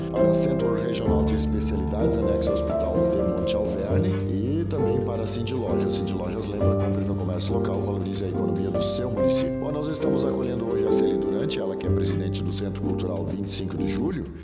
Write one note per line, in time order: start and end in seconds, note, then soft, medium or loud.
0.00 1.09 C2 medium
0.00 0.14 E3 soft
0.00 0.14 G3 soft
0.00 0.14 E4 soft
0.00 0.16 C5 medium
0.00 0.17 D5 medium
0.16 1.02 E3 soft
0.16 1.02 G3 soft
0.16 1.03 E4 soft
0.16 0.60 C5 medium
0.59 1.05 A#4 medium
1.06 1.98 D2 soft
1.06 2.00 A4 medium
1.99 2.91 F3 soft
1.99 2.91 E4 soft
1.99 2.24 A#4 medium
2.22 2.47 C5 medium
2.47 2.71 D5 medium
2.70 2.94 E5 medium
2.94 3.85 F3 soft
2.94 3.85 E4 soft
2.94 3.18 C5 medium
3.19 3.42 D5 medium
3.42 3.89 C5 medium
3.89 4.77 G2 soft
3.89 4.79 A#4 medium
4.78 5.64 G3 soft
4.78 5.64 A#3 soft
4.78 5.64 F4 soft
4.78 5.67 A4 medium
5.67 6.57 G3 soft
5.67 6.57 A#3 soft
5.67 6.58 F4 soft
5.67 6.61 G4 medium
6.61 7.46 G2 soft
6.61 8.73 D5 medium
7.49 8.29 G3 soft
7.49 8.29 A#3 soft
7.49 8.30 F4 soft
8.34 9.14 G3 soft
8.34 9.14 A#3 soft
8.34 9.14 F4 soft
8.74 9.17 D5 medium
9.17 9.99 C3 medium
9.17 10.01 C5 medium
10.00 10.86 G3 soft
10.00 10.86 C4 soft
10.00 10.87 E4 soft
10.00 10.67 A#4 medium
10.67 10.90 G4 medium
10.87 11.80 G3 soft
10.87 11.80 C4 soft
10.87 11.80 E4 soft
10.87 11.83 A4 medium
11.83 12.80 G2 soft
11.83 14.11 G4 soft
12.83 13.74 G3 soft
12.83 13.74 A#3 soft
12.83 13.74 D4 soft
13.77 14.11 G3 soft
13.77 14.11 A#3 soft
13.77 14.11 D4 soft